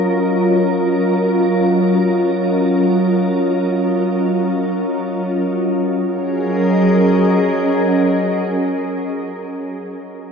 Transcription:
ambient pad
Already playing: F#3 C#4 F4 A#4 D#5
5.61 F#3
5.72 C#4
5.86 G#4
5.96 A#4
6.09 D#5

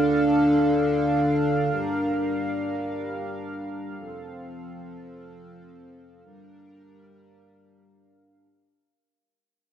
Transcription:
analog synth pad
Already playing: D3 D4 A4 F5
1.72 G3 A#4
3.98 F3 C4 A4
6.24 G3 D4 A#4

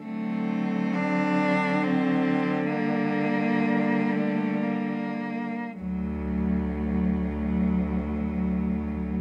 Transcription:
cello
0.03 D3 F#3 A3 C4
0.95 D4
1.83 C4
2.68 G3 A#3
4.11 A3
4.63 A#3
5.80 D2 F#3 A3

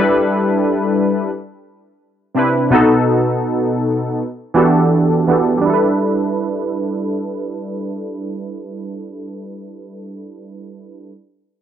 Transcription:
synth keys
Already playing: G3 D4 E4 A4 B4
2.34 C3 C4 D4 E4
2.39 B4
2.70 B2 B3 D#4 F#4
2.74 A4
4.54 E3 B3 D4 F#4 G4
4.58 A4
5.27 E3 B3 D4 F#4 G4 A4
5.57 G3 D4
5.65 E4 A4
5.74 B4

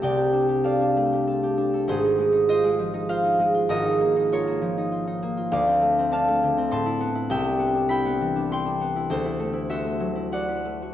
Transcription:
harp
Already playing: A3 C4 G4 A4 C5 A5
0.02 C2 C3 D5 G5
0.17 G4
0.33 D4
0.49 G4
0.64 A4 D5 F5
0.81 D4
0.97 A3
1.13 G4
1.27 A4
1.43 G4
1.58 D4
1.74 A4
1.88 G#1 G#2 G#4 C5
2.04 D#4
2.18 G#3
2.32 D#4
2.49 F4 C5 D#5
2.64 G#3
2.79 F3
2.94 D#4
3.09 F4 C5 F5
3.24 D#4
3.39 G#3
3.54 F4
3.69 G#1 G#2 A#4 D#5
3.85 D#4
4.00 A#3
4.16 D#4
4.32 F4 A#4 C#5
4.47 A#3
4.61 F3
4.78 D#4
4.92 F4
5.07 D#4
5.23 A#3
5.37 F4
5.52 D2 D5 F5
5.67 C4
5.82 A3
5.99 C4
6.12 D4 F5 A5
6.28 A3
6.43 D3
6.58 C4
6.71 A2 A5 C6
6.86 E4
7.00 B3
7.15 E4
7.30 C2 E5 G5
7.44 D4
7.59 B3
7.75 D4
7.89 E4 G5 B5
8.05 B3
8.21 E3
8.36 D4
8.51 E4 G5 C6
8.66 D4
8.81 B3
8.96 E4
9.10 D2 A4 C5
9.26 E4
9.39 A3
9.53 E4
9.69 F#4 C5 E5
9.84 A3
10.00 F#3
10.15 E4
10.32 F#4 D5 F#5
10.48 E4
10.65 A3
10.82 F#4

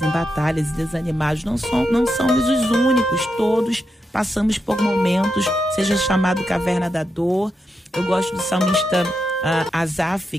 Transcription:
bouzouki
0.03 G4
1.63 A#4
2.07 C5
2.29 D#5
2.62 D5
2.73 C5
2.97 C5
3.19 A#4
4.71 C5
4.79 A#4
5.24 C5
5.46 D#5
5.80 D5
5.91 C5
6.37 A#4
7.94 A#4
8.39 C5
8.61 D#5
8.68 D5
8.74 D#5
8.94 D5
9.05 C5
9.52 A#4
9.60 A4

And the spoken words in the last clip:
em batalhas e desanimados, não, não somos os únicos. Todos passamos por momentos, seja chamado caverna da dor. Eu gosto do salmista ah, Asaf,